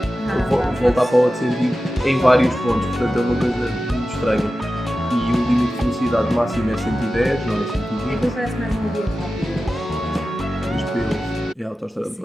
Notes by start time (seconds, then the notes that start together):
Already playing: C#4 A4 C#5
0.00 A1 E3 A3 A4 E5, kick, closed hi-hat
0.25 C#2, closed hi-hat
0.40 kick
0.50 F#1 E4, snare, closed hi-hat
0.64 kick
0.76 A4, closed hi-hat
0.89 kick
0.97 C#4 A5
1.25 A3
1.45 G#5
1.50 E4, snare
1.62 snare
1.72 C#4, snare
1.85 snare
1.95 F#1 F#3, kick, crash
2.01 C#5
2.09 snare
2.19 D#2 C#4, closed hi-hat
2.33 D#2
2.44 F#3 C#5, snare, closed hi-hat
2.69 F#1 C#4, closed hi-hat
2.82 snare
2.92 F#3 F#5, closed hi-hat
3.05 C#2, snare
3.17 C#4, closed hi-hat
3.29 F#1
3.41 A4 F#5, snare, closed hi-hat
3.53 G#1
3.66 F#4, closed hi-hat
3.89 A1 A3 E5, kick, closed hi-hat
4.13 F#1 C#4, snare, closed hi-hat
4.26 F#1
4.37 A3, snare, closed hi-hat
4.61 A1 C#4 D#5, closed hi-hat
4.76 snare
4.86 A3 C#5, closed hi-hat
4.97 E2
5.10 C#4, closed hi-hat
5.21 A1
5.33 A4 C#5, snare, closed hi-hat
5.44 C#2
5.56 E4, closed hi-hat
5.80 F#1 F#3 C#5, kick, closed hi-hat
6.05 D#2 C#4, closed hi-hat
6.18 D#2
6.27 F#3 C#5
6.31 snare, closed hi-hat
6.50 F#1 C#4 E5, closed hi-hat
6.75 F#3 F#5, closed hi-hat
6.90 C#2
7.01 C#4, closed hi-hat
7.14 F#1
7.23 A4 F#5, snare, closed hi-hat
7.37 A1
7.48 F#4 D#5, closed hi-hat
7.70 A3 E5
7.75 A1, kick, closed hi-hat
7.97 F#1 C#4, closed hi-hat
8.09 F#1
8.21 A3, snare, closed hi-hat
8.44 A1 C#4, closed hi-hat
8.69 A3, kick, closed hi-hat
8.81 E2
8.94 C#4, closed hi-hat
9.07 A1, kick
9.18 G#1 A4, snare
9.41 F#1 E4, snare
9.56 snare
9.65 F#1 F#3 C#4 A4 C#5, kick, crash
9.89 D#2 C#4, snare, closed hi-hat
10.02 D#2, snare
10.15 F#3 C#5, snare, closed hi-hat
10.39 F#1 C#4 E5, closed hi-hat
10.62 F#3 F#5, closed hi-hat
10.73 C#2, snare
10.87 C#4, closed hi-hat
10.99 F#1
11.11 A4 F#5, snare, closed hi-hat
11.24 A1
11.34 F#4, closed hi-hat